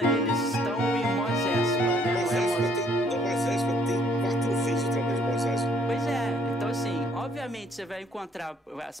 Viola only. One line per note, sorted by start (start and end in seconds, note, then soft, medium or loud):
0.04 0.28 C#4 soft
0.29 0.53 C#4 soft
0.54 0.78 C#4 soft
0.79 1.02 C#4 soft
1.03 1.27 C#4 soft
1.28 1.52 C#4 soft
1.53 1.78 F4 soft
1.79 2.04 F4 soft
2.06 2.31 F4 soft
2.31 2.58 F4 soft
2.59 2.86 F4 soft
2.86 3.13 F4 soft
3.14 7.04 C#4 soft